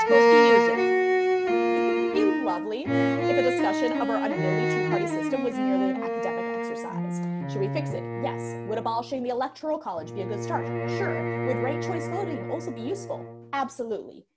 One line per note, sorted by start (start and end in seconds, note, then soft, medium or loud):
0.08 0.73 A#3 medium
0.08 0.76 A#4 loud
0.77 1.45 F#4 medium
1.47 2.12 A#3 medium
1.47 2.16 F4 medium
2.17 2.50 D#4 medium
2.87 3.20 A#2 medium
2.87 3.20 C#4 medium
3.22 3.58 F4 medium
3.58 3.96 D#4 medium
3.95 4.33 C#4 medium
4.32 4.87 D#3 medium
4.32 4.91 F#4 medium
4.91 5.12 F4 medium
5.11 5.32 D#4 medium
5.32 5.53 C#4 medium
5.54 5.98 C4 medium
5.99 6.91 A#3 medium
6.92 7.40 F3 soft
7.41 7.90 C#3 soft
7.90 8.91 A#2 medium
9.98 13.21 A#2 medium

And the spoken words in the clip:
supposed to use it? It would be lovely if a discussion of our unwieldy two party system was merely an academic exercise. Should we fix it? Yes. Would abolishing the Electoral College be a good start? Sure. Would ranked choice voting also be useful? Absolutely.